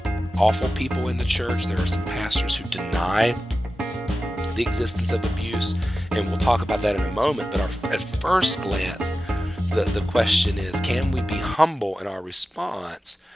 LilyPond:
<<
  \new Staff \with { instrumentName = "Clean electric guitar" } { \time 4/4 \key bes \minor \tempo 4 = 104 <ees' aes' c'' f''>16 r8 <ees' aes' c'' f''>16 r8 <ees' aes' c'' f''>16 r8. <ees' aes' c'' f''>16 <ees' aes' c'' f''>16 r16 <ees' aes' c'' f''>16 <ees' aes' c'' f''>16 r16 | <des' aes' bes' f''>16 r8 <des' aes' bes' f''>16 r8 <des' aes' bes' f''>16 r8. <des' aes' bes' f''>16 <des' aes' bes' f''>16 r16 <des' aes' bes' f''>16 <des' aes' bes' f''>16 r16 | <ees' aes' c'' f''>16 r8 <ees' aes' c'' f''>16 r8 <ees' aes' c'' f''>16 r8. <ees' aes' c'' f''>16 <ees' aes' c'' f''>16 r8 <ees' aes' c'' f''>16 <ees' aes' c'' f''>16 | <des' aes' bes' f''>16 r8 <des' aes' bes' f''>16 r8 <des' aes' bes' f''>16 r8. <des' aes' bes' f''>16 <des' aes' bes' f''>16 r8 <des' aes' bes' f''>16 r16 |
<ees' aes' c'' f''>16 r8 <ees' aes' c'' f''>16 r8 <ees' aes' c'' f''>16 r8. <ees' aes' c'' f''>16 <ees' aes' c'' f''>16 r16 <ees' aes' c'' f''>16 <ees' aes' c'' f''>16 r16 | }
  \new Staff \with { instrumentName = "Fingered electric bass" } { \clef bass \time 4/4 \key bes \minor f,,8 f,8 f,,8 f,16 f,16 f,,8 f,16 f,16 f,8 a,,8 | bes,,8 bes,8 bes,,8 bes,16 bes,16 bes,,8 bes,16 bes,16 bes,8 e,,8 | f,,8 f,8 f,,8 f,16 f,16 f,,8 f,16 f,16 f,8 a,,8 | bes,,8 bes,8 bes,,8 bes,16 bes,16 bes,,8 bes,16 bes,16 bes,8 e,,8 |
f,,8 f,8 f,,8 f,16 f,16 f,,8 f,16 f,16 f,8 a,,8 | }
  \new DrumStaff \with { instrumentName = "Drums" } \drummode { \time 4/4 <hh bd>8 hho16 hh16 <hc hh bd sn>8 hho16 hh16 <hh bd>8 hho16 hh16 <hc hh bd sn>8 hho16 hh16 | <hh bd>8 hho16 hh16 <hc hh bd sn>8 hho16 hh16 <hh bd>8 hho16 hh16 <hc hh bd sn>8 hho16 hh16 | <hh bd>8 hho16 hh16 <hc hh bd sn>8 hho16 hh16 <hh bd>8 hho16 hh16 <hc hh bd sn>8 hho16 hh16 | <hh bd>8 hho16 hh16 <hc hh bd sn>8 hho16 hh16 <hh bd>8 hho16 hh16 <hc hh bd sn>8 hho16 hh16 |
<hh bd>8 hho16 hh16 <hc hh bd sn>8 hho16 hh16 <bd sn>8 tommh16 tommh16 <bd toml>8 tomfh16 tomfh16 | }
>>